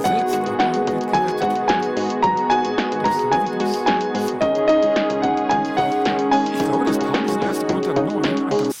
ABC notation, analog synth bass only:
X:1
M:4/4
L:1/16
Q:1/4=110
K:G#m
V:1 name="Analog synth bass" clef=bass
G,,, z G,,, G,,, z G,,, G,,, z G,,, z G,, z G,,, z G,, z | G,,, z G,,, G,,, z G,,, G,,, z G,,, z G,, z G,,, z G,, z | C,, z C,, C,, z C,, C,, z C,, z C, z C,, z C, z | C,, z C,, C,, z C,, C,, z C,, z C, z C,, z C, z |]